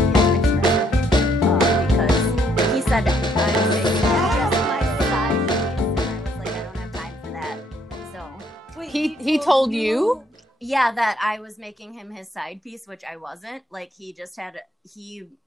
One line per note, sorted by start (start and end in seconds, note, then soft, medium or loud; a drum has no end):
0.00 0.11 F#1 medium
0.00 0.12 A3 medium
0.14 0.39 F1 loud
0.14 0.88 G3 medium
0.14 0.88 A3 medium
0.14 0.88 C4 medium
0.14 0.31 F4 medium
0.14 0.88 F4 medium
0.14 0.88 A4 medium
0.14 kick loud
0.14 snare loud
0.14 closed hi-hat loud
0.44 0.55 D4 medium
0.44 kick loud
0.44 closed hi-hat medium
0.54 0.73 F1 medium
0.63 0.79 G4 medium
0.63 0.79 A4 medium
0.63 0.80 F5 medium
0.63 finger snap loud
0.63 snare loud
0.63 closed hi-hat loud
0.92 1.01 G1 loud
0.92 1.03 C4 medium
0.92 kick medium
0.92 closed hi-hat medium
1.03 1.10 A1 medium
1.03 closed hi-hat medium
1.12 1.36 C2 medium
1.12 1.57 D4 medium
1.12 kick loud
1.12 snare loud
1.12 closed hi-hat loud
1.42 1.57 F2 loud
1.42 1.73 G3 medium
1.42 1.73 A3 medium
1.42 1.73 C4 medium
1.42 1.73 F4 medium
1.42 1.73 A4 loud
1.42 closed hi-hat medium
1.60 1.89 F1 medium
1.60 2.06 C4 medium
1.60 1.76 G4 loud
1.60 1.77 A4 medium
1.60 1.77 F5 loud
1.60 finger snap loud
1.60 snare loud
1.60 closed hi-hat medium
1.89 2.05 A#1 medium
1.89 2.04 G3 medium
1.89 2.04 A3 medium
1.89 2.04 C4 medium
1.89 2.04 F4 medium
1.89 2.04 A4 medium
1.89 kick loud
1.89 closed hi-hat medium
2.09 2.33 A1 loud
2.09 2.26 A3 medium
2.09 2.82 C4 medium
2.09 2.82 E4 medium
2.09 2.82 A4 loud
2.09 kick loud
2.09 snare loud
2.09 closed hi-hat loud
2.38 2.49 C4 medium
2.38 kick medium
2.38 closed hi-hat medium
2.48 2.67 A1 medium
2.57 2.73 A4 medium
2.57 2.74 C5 medium
2.57 2.74 E5 medium
2.57 finger snap loud
2.57 snare loud
2.57 closed hi-hat loud
2.87 2.95 A#1 loud
2.87 2.98 A3 loud
2.87 kick medium
2.87 snare soft
2.87 closed hi-hat medium
2.96 3.28 C2 medium
2.96 closed hi-hat medium
3.06 3.51 C4 medium
3.06 kick loud
3.06 snare medium
3.22 snare medium
3.35 3.51 E2 medium
3.35 3.54 C5 medium
3.35 3.53 E5 medium
3.35 3.53 A5 medium
3.35 snare medium
3.46 snare medium
3.53 3.85 G2 loud
3.53 4.00 A3 medium
3.53 3.83 G4 medium
3.53 3.70 A4 medium
3.53 3.71 C5 medium
3.53 3.82 E5 medium
3.53 3.71 E5 medium
3.53 4.00 A5 medium
3.53 finger snap loud
3.53 snare loud
3.70 snare medium
3.83 3.99 F#1 medium
3.83 4.30 E4 medium
3.83 4.30 C5 medium
3.83 snare loud
3.94 snare medium
4.03 4.27 F1 loud
4.03 4.75 G3 medium
4.03 4.76 A3 medium
4.03 4.40 A3 loud
4.03 4.75 C4 medium
4.03 4.40 C4 loud
4.03 4.39 F4 loud
4.03 4.20 F4 medium
4.03 4.76 F4 medium
4.03 4.76 A4 medium
4.03 kick loud
4.03 snare loud
4.03 closed hi-hat loud
4.17 closed hi-hat medium
4.32 4.43 D4 medium
4.32 kick loud
4.32 closed hi-hat medium
4.42 4.61 F1 loud
4.42 4.50 C4 medium
4.42 4.49 F4 medium
4.42 4.49 A4 medium
4.50 4.97 C4 medium
4.50 4.97 F4 loud
4.50 4.67 G4 medium
4.50 4.97 A4 loud
4.50 4.68 A4 medium
4.50 4.68 F5 loud
4.50 finger snap medium
4.50 snare loud
4.50 closed hi-hat loud
4.81 4.89 G1 loud
4.81 4.91 C4 medium
4.81 kick loud
4.81 snare soft
4.81 closed hi-hat medium
4.91 4.98 A1 medium
4.99 5.31 C2 loud
4.99 5.45 A3 loud
4.99 5.45 C4 loud
4.99 5.45 D4 medium
4.99 5.45 G4 loud
4.99 kick loud
4.99 snare loud
4.99 closed hi-hat loud
5.29 5.45 F2 loud
5.29 5.61 G3 loud
5.29 5.61 A3 medium
5.29 5.61 C4 medium
5.29 5.61 F4 medium
5.29 5.61 A4 loud
5.29 closed hi-hat medium
5.47 5.80 F1 medium
5.47 5.94 C4 medium
5.47 5.64 G4 medium
5.47 5.65 A4 medium
5.47 5.65 F5 medium
5.47 finger snap loud
5.47 snare loud
5.47 closed hi-hat medium
5.78 5.91 G3 medium
5.78 5.91 A3 medium
5.78 5.92 C4 medium
5.78 5.92 F4 medium
5.78 5.92 A4 medium
5.78 kick loud
5.78 closed hi-hat medium
5.87 5.95 G1 medium
5.97 6.21 A1 loud
5.97 6.13 A3 medium
5.97 6.04 B3 medium
5.97 6.70 E4 medium
5.97 6.70 A4 loud
5.97 kick loud
5.97 snare loud
5.97 closed hi-hat loud
6.03 6.73 C4 medium
6.26 6.37 C4 medium
6.26 kick medium
6.26 closed hi-hat medium
6.36 6.67 A1 medium
6.45 6.61 A4 medium
6.45 6.62 C5 medium
6.45 6.62 E5 medium
6.45 finger snap loud
6.45 snare loud
6.45 closed hi-hat loud
6.75 6.94 A#1 medium
6.75 6.85 A3 medium
6.75 kick medium
6.75 snare soft
6.75 closed hi-hat medium
6.94 7.18 C2 loud
6.94 7.39 C4 medium
6.94 kick loud
6.94 snare loud
6.94 closed hi-hat loud
7.23 7.44 E2 loud
7.23 7.28 A#3 medium
7.23 7.42 E4 medium
7.23 7.41 A4 loud
7.23 closed hi-hat medium
7.29 7.42 C4 loud
7.42 7.66 A2 loud
7.42 7.88 A3 medium
7.42 7.71 C4 medium
7.42 7.58 A4 medium
7.42 7.70 A4 medium
7.42 7.58 C5 medium
7.42 7.59 E5 medium
7.42 finger snap loud
7.42 snare loud
7.42 closed hi-hat medium
7.71 7.87 F#1 medium
7.71 8.18 E4 medium
7.71 8.18 C5 medium
7.71 kick loud
7.71 closed hi-hat medium
7.91 8.15 F1 loud
7.91 8.64 G3 medium
7.91 8.27 A3 loud
7.91 8.64 A3 medium
7.91 8.27 C4 loud
7.91 8.64 C4 medium
7.91 8.27 F4 loud
7.91 8.07 F4 medium
7.91 8.64 F4 medium
7.91 8.64 A4 medium
7.91 kick loud
7.91 snare loud
7.91 closed hi-hat loud
8.05 closed hi-hat medium
8.20 8.31 D4 medium
8.20 kick medium
8.20 closed hi-hat medium
8.29 8.49 F1 medium
8.29 8.37 C4 medium
8.29 8.37 F4 medium
8.29 8.37 A4 medium
8.38 8.85 C4 loud
8.38 8.85 F4 loud
8.38 8.55 G4 medium
8.38 8.85 A4 loud
8.38 8.55 A4 medium
8.38 8.56 F5 medium
8.38 finger snap loud
8.38 snare loud
8.38 closed hi-hat loud
8.68 8.76 G1 loud
8.68 8.79 C4 medium
8.68 kick medium
8.68 snare soft
8.68 closed hi-hat medium
8.78 8.86 A1 medium
8.87 9.12 C2 loud
8.87 9.33 A3 loud
8.87 9.33 C4 loud
8.87 9.33 D4 medium
8.87 9.33 G4 loud
8.87 kick medium
8.87 snare loud
8.87 closed hi-hat loud
9.16 9.32 F2 medium
9.16 9.48 G3 loud
9.16 9.48 A3 medium
9.16 9.48 C4 medium
9.16 9.48 F4 loud
9.16 9.48 A4 loud
9.16 closed hi-hat medium
9.35 9.65 F1 medium
9.35 9.82 C4 medium
9.35 9.52 G4 medium
9.35 9.53 A4 loud
9.35 9.53 F5 medium
9.35 finger snap loud
9.35 snare loud
9.35 closed hi-hat medium
9.65 9.81 A#1 medium
9.65 9.79 G3 medium
9.65 9.79 A3 medium
9.65 9.79 C4 medium
9.65 9.79 F4 medium
9.65 9.79 A4 loud
9.65 kick loud
9.65 closed hi-hat medium
9.85 10.09 A1 loud
9.85 10.01 A3 medium
9.85 10.58 C4 medium
9.85 10.58 E4 medium
9.85 9.92 G4 medium
9.85 kick loud
9.85 snare loud
9.85 closed hi-hat loud
9.91 10.61 A4 medium
9.99 closed hi-hat medium
10.14 10.25 C4 medium
10.14 kick loud
10.14 closed hi-hat medium
10.23 10.43 A1 loud
10.33 10.49 A4 medium
10.33 10.50 C5 medium
10.33 10.50 E5 medium
10.33 finger snap loud
10.33 snare loud
10.33 closed hi-hat loud
10.62 10.71 A#1 medium
10.62 10.74 A3 medium
10.62 kick loud
10.62 snare soft
10.62 closed hi-hat medium
10.72 10.80 C2 medium
10.82 11.06 C3 loud
10.82 11.06 G3 medium
10.82 11.06 A3 medium
10.82 11.28 C4 medium
10.82 11.06 C4 loud
10.82 11.06 E4 medium
10.82 11.06 A4 loud
10.82 kick loud
10.82 snare loud
10.82 closed hi-hat loud
11.11 11.27 C3 loud
11.11 11.43 G3 medium
11.11 11.43 A3 medium
11.11 11.43 C4 medium
11.11 11.43 E4 medium
11.11 11.31 C5 loud
11.11 closed hi-hat medium
11.30 11.42 C2 loud
11.30 11.76 A3 loud
11.30 11.46 A4 medium
11.30 11.47 C5 medium
11.30 11.47 E5 medium
11.30 11.58 G5 medium
11.30 finger snap loud
11.30 snare loud
11.30 closed hi-hat medium
11.60 11.67 D2 loud
11.60 12.07 G4 medium
11.60 12.06 E5 medium
11.60 closed hi-hat medium
11.69 11.77 C2 medium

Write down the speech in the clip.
via text message, um, because he said I was making him just my side piece, and I was like, I don't have time for that. So Wait, He- he told you? yeah, that I was making him his side piece, which I wasn't. Like he just had he